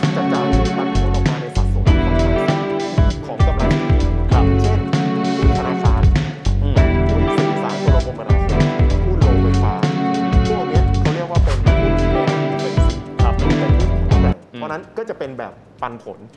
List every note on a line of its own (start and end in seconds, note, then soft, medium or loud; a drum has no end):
0.00 1.58 C#3 loud
0.00 1.58 F#3 medium
0.00 1.58 A3 loud
0.00 1.84 F#4 medium
0.00 1.59 F#4 loud
0.00 1.84 C#5 medium
0.00 1.84 A5 medium
0.00 1.84 C#6 loud
0.00 snare loud
0.05 closed hi-hat loud
0.35 closed hi-hat medium
0.53 0.63 A1 medium
0.53 closed hi-hat medium
0.65 closed hi-hat medium
0.95 1.23 F#1 loud
0.95 closed hi-hat medium
1.14 closed hi-hat medium
1.26 snare loud
1.26 closed hi-hat loud
1.55 1.84 F#1 medium
1.55 closed hi-hat medium
1.86 2.32 E1 medium
1.86 3.30 D3 loud
1.86 2.34 E3 medium
1.86 3.30 G3 loud
1.86 3.31 B3 loud
1.86 3.31 E4 loud
1.86 2.34 E4 loud
1.86 kick loud
1.86 closed hi-hat medium
2.19 closed hi-hat medium
2.36 2.47 G3 medium
2.36 2.46 G4 medium
2.48 2.95 G3 medium
2.48 2.94 G4 medium
2.48 snare loud
2.48 closed hi-hat medium
2.79 open hi-hat soft
2.98 3.08 G1 medium
2.98 3.09 E3 medium
2.98 3.08 E4 medium
2.98 kick medium
3.10 closed hi-hat medium
3.39 3.68 E1 medium
3.39 3.57 G3 medium
3.39 3.57 G4 medium
3.39 kick medium
3.39 closed hi-hat medium
3.59 4.14 D3 loud
3.59 4.15 G3 medium
3.59 4.15 B3 loud
3.59 4.15 E4 loud
3.59 closed hi-hat medium
3.71 snare loud
3.71 closed hi-hat loud
3.90 kick loud
4.00 4.29 E1 medium
4.00 closed hi-hat medium
4.31 4.77 F#1 loud
4.31 4.89 C#3 medium
4.31 4.89 F#3 medium
4.31 4.89 A3 medium
4.31 4.89 F#4 loud
4.31 kick loud
4.31 closed hi-hat loud
4.64 closed hi-hat medium
4.92 6.48 C#3 loud
4.92 6.48 F#3 medium
4.92 6.48 A3 loud
4.92 6.48 F#4 loud
4.92 snare loud
4.92 closed hi-hat loud
5.25 open hi-hat soft
5.43 5.53 A1 medium
5.43 kick medium
5.55 closed hi-hat medium
5.85 6.13 F#1 medium
5.85 kick medium
5.85 closed hi-hat medium
6.03 kick loud
6.03 closed hi-hat medium
6.16 snare loud
6.16 closed hi-hat loud
6.45 6.74 F#1 medium
6.45 closed hi-hat medium
6.76 7.22 E1 loud
6.76 8.20 D3 loud
6.76 7.24 E3 medium
6.76 8.20 G3 loud
6.76 8.20 B3 medium
6.76 8.21 E4 loud
6.76 7.24 E4 loud
6.76 kick loud
6.76 closed hi-hat loud
7.09 closed hi-hat medium
7.27 7.38 G3 medium
7.27 7.37 G4 medium
7.38 7.85 G3 medium
7.38 7.85 G4 medium
7.38 snare loud
7.38 closed hi-hat loud
7.69 open hi-hat soft
7.88 7.98 G1 medium
7.88 7.98 E3 medium
7.88 7.98 E4 medium
7.88 kick loud
8.00 closed hi-hat medium
8.29 8.58 E1 medium
8.29 8.47 G3 medium
8.29 8.46 G4 medium
8.29 kick medium
8.29 closed hi-hat medium
8.49 9.04 D3 loud
8.49 9.04 G3 medium
8.49 9.05 B3 medium
8.49 9.05 E4 loud
8.49 closed hi-hat medium
8.60 snare loud
8.60 closed hi-hat loud
8.79 kick loud
8.90 9.19 E1 medium
8.90 closed hi-hat medium
9.21 9.67 F#1 loud
9.21 9.78 C#3 loud
9.21 9.79 F#3 medium
9.21 9.79 A3 medium
9.21 9.79 F#4 loud
9.21 kick loud
9.21 closed hi-hat medium
9.54 closed hi-hat medium
9.82 11.38 C#3 loud
9.82 11.38 F#3 medium
9.82 11.38 A3 loud
9.82 11.38 F#4 loud
9.82 snare loud
9.82 closed hi-hat medium
10.14 closed hi-hat medium
10.33 10.43 A1 medium
10.33 kick medium
10.33 closed hi-hat medium
10.45 closed hi-hat medium
10.75 11.03 F#1 medium
10.75 kick medium
10.75 closed hi-hat medium
10.94 closed hi-hat medium
11.05 snare loud
11.05 closed hi-hat loud
11.35 11.64 F#1 medium
11.35 kick medium
11.35 closed hi-hat medium
11.66 12.12 E1 loud
11.66 13.10 D3 loud
11.66 12.14 E3 medium
11.66 13.10 G3 loud
11.66 13.10 B3 medium
11.66 13.11 E4 loud
11.66 12.14 E4 loud
11.66 kick loud
11.66 closed hi-hat medium
11.99 closed hi-hat medium
12.15 12.26 G3 medium
12.15 12.26 G4 medium
12.28 12.75 G3 medium
12.28 12.74 G4 medium
12.28 snare loud
12.28 closed hi-hat loud
12.59 open hi-hat soft
12.77 12.88 G1 medium
12.77 12.88 E3 medium
12.77 12.88 E4 medium
12.77 kick medium
12.90 closed hi-hat medium
13.19 13.47 E1 medium
13.19 13.37 G3 medium
13.19 13.36 G4 medium
13.19 kick medium
13.19 closed hi-hat medium
13.39 13.94 D3 loud
13.39 13.94 G3 medium
13.39 13.94 B3 medium
13.39 13.95 E4 loud
13.39 closed hi-hat medium
13.50 snare loud
13.50 closed hi-hat loud
13.69 kick loud
13.80 14.08 E1 medium
13.80 closed hi-hat medium
14.10 14.33 F#1 loud
14.10 14.33 C#3 medium
14.10 14.33 F#3 medium
14.10 14.33 A3 medium
14.10 14.33 F#4 loud
14.10 kick loud
14.10 closed hi-hat loud